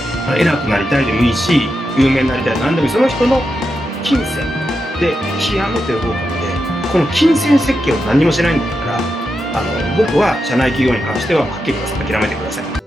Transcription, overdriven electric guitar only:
Already playing: A#2 F3 A#3 D4 F4
0.14 A#2 F3 A#3 D4 F4
0.39 A#2 F3 A#3 D4 F4
0.66 A#2 F3 A#3 D4 F4
0.93 A#2 F3 A#3 D4 F4
1.20 A#2 F3 A#3 D4 F4
1.47 A#2 F3 A#3 D4 F4
1.73 A#2 F3 A#3 D4 F4
2.01 G2 D3 G3 A#3 D4 G4
2.29 G2 D3 G3 A#3 D4 G4
2.54 G2 D3 G3 A#3 D4 G4
2.80 G2 D3 G3 A#3 D4 G4
3.06 G2 D3 G3 A#3 D4 G4
3.34 G2 D3 G3 A#3 D4 G4
3.61 G2 D3 G3 A#3 D4 G4
3.87 G2 D3 G3 A#3 D4 G4
4.14 D#3 A#3 D#4 G4
4.41 D#3 A#3 D#4 G4
4.68 D#3 A#3 D#4 G4
4.94 D#3 A#3 D#4 G4
5.21 D#3 A#3 D#4 G4
5.47 D#3 A#3 D#4 G4
5.74 D#3 A#3 D#4 G4
6.01 F2 C3 F3 G#3 C4 F4
6.27 F2 C3 F3 G#3 C4 F4
6.55 F2 C3 F3 G#3 C4 F4
6.82 F2 C3 F3 G#3 C4 F4
7.08 F2 C3 F3 G#3 C4 F4
7.34 F2 C3 F3 G#3 C4 F4
7.62 F2 C3 F3 G#3 C4 F4
7.89 F2 C3 F3 G#3 C4 F4
8.17 F2 C3 F3 G#3 C4 F4
8.43 A#2 D3 A#3 D4 F4
8.70 A#2 D3 A#3 D4 F4
8.96 A#2 D3 A#3 D4 F4
9.24 A#2 D3 A#3 D4 F4
9.52 A#2 D3 A#3 D4 F4
9.78 A#2 D3 A#3 D4 F4
10.06 A#2 D3 A#3 D4 F4
10.34 A#2 D3 A#3 D4 F4
10.60 G2 D3 G3 A#3 D4 G4
10.86 G2 D3 G3 A#3 D4 G4
11.12 G2 D3 G3 A#3 D4 G4
11.41 G2 D3 G3 A#3 D4 G4
11.68 G2 D3 G3 A#3 D4 G4
11.94 G2 D3 G3 A#3 D4 G4
12.20 G2 D3 G3 A#3 D4 G4
12.47 G2 D3 G3 A#3 D4 G4
12.74 D#3 A#3 D#4 G4

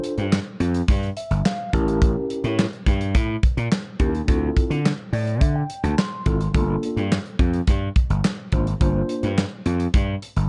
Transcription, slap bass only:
0.18 G2
0.60 F2
0.88 G2
1.31 G1
1.73 A1
2.44 A2
2.86 G2
3.15 A2
3.57 A#2
4.00 D#2
4.28 D2
4.70 D3
5.13 A2
5.41 D3
5.83 D2
6.26 G#1
6.54 G1
6.97 G2
7.39 F2
7.67 G2
8.10 G1
8.52 G#1
8.81 G1
9.23 G2
9.66 F2
9.94 G2
10.36 G1

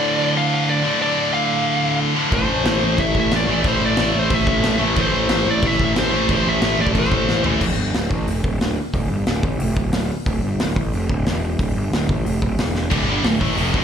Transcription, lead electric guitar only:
Already playing: D5
0.37 F5
0.54 F5
0.70 D5
1.02 D5
1.34 F5
2.34 C5
3.00 E5
3.20 E5
3.36 D5
3.68 C5
3.86 D5
4.19 C5
4.35 E5
5.01 C5
5.50 D5
5.67 E5
5.84 E5
5.99 C5
6.35 C5
6.49 E5
6.81 D5
6.99 C5

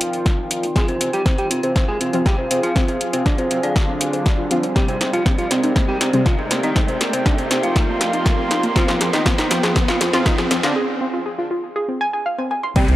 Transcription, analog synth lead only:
Already playing: F4
0.76 G#4
0.88 C4
1.01 C4
1.13 G4
1.26 C4
1.38 G4
1.51 C4
1.63 C4
1.76 C4
1.88 G#4
2.01 C4
2.13 C4
2.26 G4
2.38 C4
2.51 C4
2.63 F4
2.76 C4
2.88 C4
3.13 C4
3.26 D4
3.38 C4
3.51 C4
3.63 D4
4.76 G4
4.88 C4
5.01 C4
5.13 F4
5.26 C4
5.38 F4
5.51 C4
5.63 C4
5.76 C4
5.88 G4
6.01 C4
6.13 C4
6.26 F4
6.38 C4
6.51 C4
6.63 D#4
6.76 C4
6.88 C4
7.13 C4
7.26 D4
7.38 C4
7.51 C4
7.63 F4
8.76 F4
8.88 F3
9.01 F3
9.13 D#4
9.26 F3
9.38 D#4
9.51 F3
9.63 F3
9.76 F3
9.88 F4
10.01 F3
10.14 F3
10.26 D#4
10.38 F3
10.51 F3
10.63 D4
12.76 G4
12.89 C4

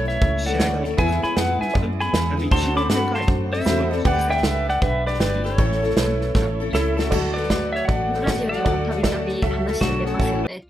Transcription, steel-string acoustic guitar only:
Already playing: A3 C#4 E4 A4
0.46 A3 C#4 E4 A4
0.61 A3 C#4 E4 A4
0.85 A3 C#4 E4 A4
0.98 E3 G#3 B3 E4 G#4
1.22 B3 E4 G#4
1.36 G#3 B3 E4 G#4
2.00 B3 E4 G#4
2.14 G#3 B3 E4 G#4
2.37 B3 E4 G#4
2.52 D3 A3 C4 F#4 A4
2.75 C4 F#4 A4
2.90 A3 C4 F#4 A4
3.52 C4 F#4 A4
3.66 A3 C4 F#4 A4
3.91 C4 F#4 A4
4.05 G3 D4 G4 B4
4.29 D4 G4 B4
4.44 G3 D4 G4 B4
5.07 D4 G4 B4
5.20 G3 D4 G4 B4
5.44 D4 G4 B4
5.58 A2 E3 A3 C#4 E4 A4
5.82 A3 C#4 E4 A4
5.96 A3 C#4 E4 A4
6.60 A3 C#4 E4 A4
6.73 A3 C#4 E4 A4
6.97 A3 C#4 E4 A4
7.11 D3 F#3 A3 F#4 A4
7.36 A3 F#4 A4
7.50 D3 F#3 A3 F#4 A4
7.90 F#3 A3 F#4 A4
8.14 A3 F#4 A4
8.29 D3 F#3 A3 F#4 A4
8.53 A3 F#4 A4
8.66 D3 F#3 A3 F#4 A4
8.91 A3 F#4 A4
9.05 D3 F#3 A3 F#4 A4
9.43 F#3 A3 F#4 A4
9.69 A3 F#4 A4
9.82 D3 F#3 A3 F#4 A4
10.07 A3 F#4 A4
10.21 A2 E3 A3 C#4 E4 A4

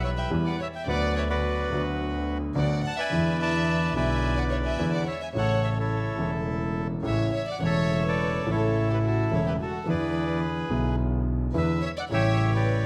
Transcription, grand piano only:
Already playing: B1 B2 E3 G3 B3 G4
0.30 E2 E3 G3 B3 G4
0.86 D2 D3 F#3 B3
0.90 F#4
1.71 D2 D3 F#3 B3 F#4
2.55 D2 D3 F#3 B3 F#4
3.10 E2 D3 E3 G#3 B3
3.14 E4
3.93 B1 B2 D3 G#3 B3 E4
4.79 E2 D3 E3 G#3 B3 E4
5.33 A1 A2 C#3 E3 A3
5.37 E4
6.16 E1 E2 C#3 E3 A3
6.20 E4
7.03 A1 A2 C#3 E3 A3 E4
7.59 E1 E2 C#3 E3 A3 E4
8.44 A1 A2 C#3 E3 A3 E4
9.31 E1 E2 C#3 E3 A3 E4
9.85 E2 D3 E3 G#3 B3 E4
10.68 B1 B2 D3 G#3 B3
10.73 E4
11.54 E2 D3 E3 G#3 B3 E4
12.09 A1 A2 C#3 G3 A3
12.13 E4

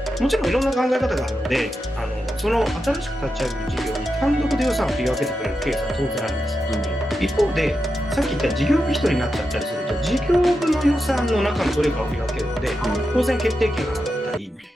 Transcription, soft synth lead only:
Already playing: C#5
0.45 C#5
0.72 B4
1.00 C#5
4.06 E5
4.34 F#5
4.61 E5
4.89 D5
5.17 C#5
5.45 B4
5.72 C#5
6.28 D5
7.11 D5
8.22 B4
8.40 C#5
8.50 D5
9.34 E5
9.61 D5
9.89 C#5
12.95 G#4
13.79 A4
14.06 B4
14.34 A4

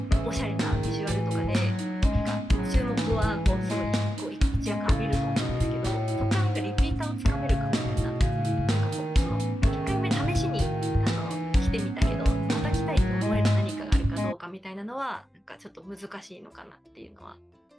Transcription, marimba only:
0.11 C#4
0.35 C#4
0.59 D#4
0.84 E4
1.07 F#4
1.32 E4
1.79 D#4
2.03 C#4
2.27 B3
2.50 C#4
2.74 C#4
2.98 D#4
3.23 E4
3.46 F#4
3.69 E4
4.17 D#4
4.41 C#4
4.65 B3
4.89 C#4
5.12 C#4
5.36 D#4
5.60 E4
5.84 F#4
6.07 E4
6.55 D#4
6.78 C#4
7.02 B3
7.26 C#4
7.49 C#4
7.73 D#4
7.97 E4
8.21 F#4
8.45 E4
8.92 D#4
9.15 C#4
9.39 B3
9.63 C#4
9.86 C#4
10.11 D#4
10.34 E4
10.58 F#4
10.82 E4
11.30 D#4
11.54 C#4
11.78 B3
12.01 C#4
12.25 C#4
12.49 D#4
12.72 E4
12.97 F#4
13.20 E4
13.68 D#4
13.92 C#4
14.15 B3

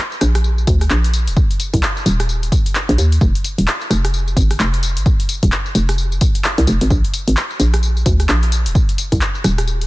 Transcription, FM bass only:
0.21 A#1
0.67 D2
0.90 A#1
1.27 D#1
1.74 C2
2.06 D#1
2.89 A#1
2.98 D#2
3.21 F1
3.58 D#1
3.90 F1
4.37 G#1
4.60 F1
4.97 G#1
5.43 D#1
5.75 F1
6.58 C2
6.67 F1
6.81 G#1
6.90 A#1
7.28 G#1
7.60 A#1
8.06 D2
8.29 A#1
8.66 D#1
9.12 C2
9.44 D#1

